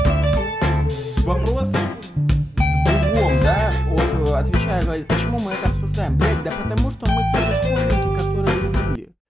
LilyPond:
<<
  \new Staff \with { instrumentName = "Electric slide guitar" } { \time 4/4 \key a \minor \tempo 4 = 107 e''16 d''16 a'2 r4. | r8 g''8 e''16 d''16 c''8 a'2~ | a'4 r2. | r8 g''8 e''16 d''16 c''8 g'2 | }
  \new Staff \with { instrumentName = "Clean electric guitar" } { \time 4/4 \key a \minor <d f c' e'>16 r8. <d f c' e'>16 r4. r16 <d f c' e'>16 r8. | r4 <d f c' e'>16 r8 <f c' e'>16 r4 <d f c' e'>16 r8. | <a c' g' b'>16 r8. <a c' g' b'>16 r8 <c' g' b'>16 r4 <a c' g' b'>16 r16 <a c' g' b'>16 r16 | r4 <a c' g' b'>16 r8 <c' g' b'>16 r4 <a c' g' b'>16 r16 <a c' g' b'>16 r16 | }
  \new Staff \with { instrumentName = "Fingered electric bass" } { \clef bass \time 4/4 \key a \minor d,8 r8 d,8 r8 c,8. g,8 r8 d16~ | d16 r16 d,4 d,8. c,4 c,8. | a,,8 r8 a,,8 r8 g,,8. d,8 r8 a,16~ | a,16 r16 a,,4 a,,8. g,,4 g,,8. | }
  \new DrumStaff \with { instrumentName = "Drums" } \drummode { \time 4/4 <hh bd>8 <hh bd>8 <hh sn>8 hho8 <hh bd>8 hh8 <hh sn>8 hh8 | <hh bd>8 <hh bd>8 <hh sn>8 <hho sn>8 <hh bd>16 sn16 <hh sn>8 <hh sn>8 hh8 | <hh bd>8 <hh bd>8 <hh sn>8 hho16 sn16 <hh bd>8 hh8 <hh sn>8 hh8 | <hh bd>8 <hh bd>8 <hh sn>8 hh16 sn16 <hh bd>8 hh8 <hh sn>8 <hh bd sn>8 | }
>>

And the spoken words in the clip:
Вопрос э, в другом, да, вот э, отвечая, говорит, почему мы это обсуждаем? Блядь, да потому что мы те же школьники, которые и были.